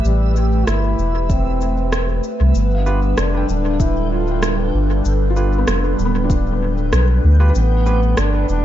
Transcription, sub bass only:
0.04 A1
0.67 G1
0.98 E1
2.40 C2
2.55 G1
3.18 F1
3.49 D1
4.74 G1
5.05 G1
5.67 F1
5.99 D1
6.92 B1
7.24 D2
7.55 A1
8.18 G1
8.49 E1

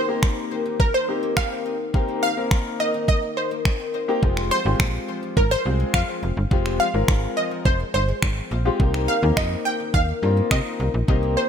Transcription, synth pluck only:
Already playing: C5
0.80 A#4
0.94 C5
1.37 F5
2.23 F5
2.80 D#5
3.09 D#5
3.37 C5
4.51 C5
5.37 A#4
5.51 C5
5.94 F5
6.80 F5
7.37 D#5
7.65 C5
7.94 C5
9.08 F5
9.37 D#5
9.65 G5
9.94 F5
10.51 D#5
11.37 C5

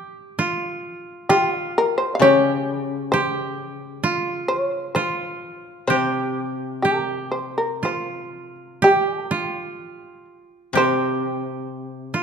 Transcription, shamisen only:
1.29 G4
1.57 F4
1.78 A#4
1.98 C5
2.15 F5
2.22 C#5
3.12 C5
4.48 C5
4.59 C#5
4.95 C5
5.88 C5
6.82 A#4
7.31 C5
7.58 A#4
7.85 C5
8.84 G4
9.07 G#4
9.28 A#4
10.77 C5

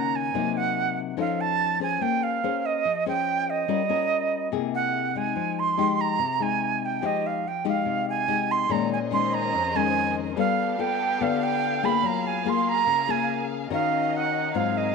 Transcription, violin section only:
8.69 C#4 G#4 A#4 C5 D#5
10.37 B3 G4 A4 F5
12.02 A#3 G#4
13.71 C#4 D#4 D#5
14.54 C4 G#4 A#4 F5

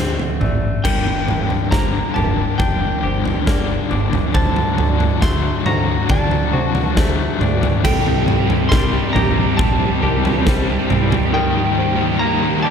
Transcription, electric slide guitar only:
0.84 G5
1.71 A#5
2.14 A5
2.58 G5
4.34 A5
5.22 C6
5.66 A#5
6.11 A5
7.84 G5
8.69 C6
9.13 A#5
9.57 A5
11.34 G5
12.19 A#5
12.63 A5

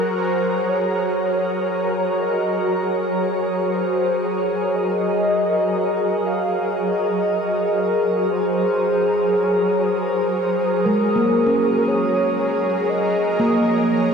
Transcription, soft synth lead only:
Already playing: A#4
0.18 C5
0.69 C#5
2.22 D#5
2.72 C#5
3.74 C5
4.24 C#5
4.75 D#5
6.26 F5
6.78 D#5
7.80 A#4
8.31 C5
9.32 C#5
9.82 C5
10.85 A#4
11.88 C#5
12.89 D#5
13.90 C#5

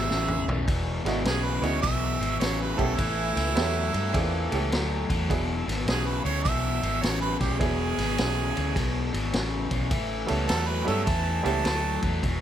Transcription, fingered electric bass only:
0.11 A1
0.48 B1
0.68 E1
1.05 G#1
1.25 B1
1.62 D2
1.84 B1
2.20 G#1
2.40 A1
2.79 B1
2.99 A1
3.36 C#2
3.57 E2
3.94 G2
4.15 E2
4.52 C#2
4.72 D2
5.10 E2
5.31 E1
5.68 G#1
5.86 B1
6.25 D2
6.46 B1
6.83 G#1
7.03 A1
7.41 B1
7.61 E1
7.98 G#1
8.19 B1
8.57 D2
8.77 B1
9.14 G#1
9.34 A1
9.72 B1
9.91 A1
10.30 C#2
10.50 E2
10.88 G2
11.08 E2
11.45 C#2
11.64 D2
12.03 E2
12.23 E1

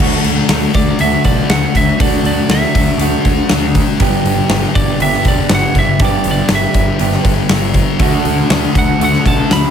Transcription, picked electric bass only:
0.00 D2
0.24 D2
0.49 D2
0.74 D2
0.99 D2
1.25 B1
1.49 D2
1.75 D2
2.00 D2
2.23 D2
2.48 D2
2.75 D2
2.98 D2
3.25 D2
3.50 D2
4.00 G1
4.24 G1
4.49 G1
4.75 G1
4.99 G1
5.25 E1
5.50 G1
5.75 G1
6.00 G1
6.25 G1
6.50 G1
6.74 G1
7.00 G1
7.25 G1
7.49 G1
8.00 D2
8.25 D2
8.50 D2
8.75 D2
8.99 D2
9.25 B1
9.49 D2

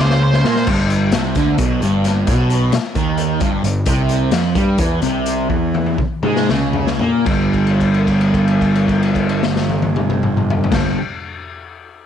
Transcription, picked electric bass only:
0.00 C#2
0.44 A#2
0.67 G1
1.12 C2
1.36 D2
1.58 B1
1.81 G1
2.27 B1
2.73 muted picked electric bass stroke
2.95 D#2
3.41 G1
3.64 G1
3.86 C2
4.32 F2
4.55 G2
4.79 E2
5.02 C2
5.50 E2
5.98 muted picked electric bass stroke
6.23 G#2
6.49 C#2
7.01 A#2
7.26 G1
10.72 G1

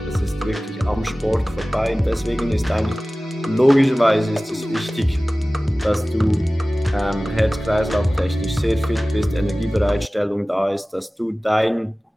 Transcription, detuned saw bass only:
0.02 D1
0.15 G1
0.81 E1
1.60 F#1
2.39 E1
2.65 E2
5.02 D2
5.81 E2
6.60 D2
6.86 D1
7.92 E2
8.44 A1
8.57 D2
9.23 A1
10.02 B1

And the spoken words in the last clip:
Es ist wirklich am Sport vorbei und deswegen ist eigentlich logischerweise ist es wichtig, dass du ähm, Herz-Kreislauf-technisch sehr fit bist, Energiebereitstellung da ist, dass du dein,